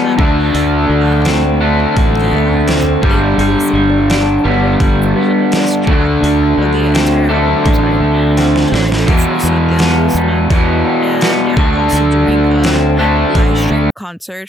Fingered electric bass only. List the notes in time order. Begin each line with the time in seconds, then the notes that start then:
0.19 D2
0.54 D2
0.89 D2
1.97 A1
2.32 D2
3.03 G1
3.38 G1
3.73 G1
4.45 G1
4.80 G1
5.87 D2
6.23 D2
6.58 D2
7.66 A1
8.00 D2
8.72 A1
9.08 E2
9.44 E2
10.14 E2
10.50 E2
11.57 D2
11.93 D2
12.28 D2
13.35 A1
13.71 D2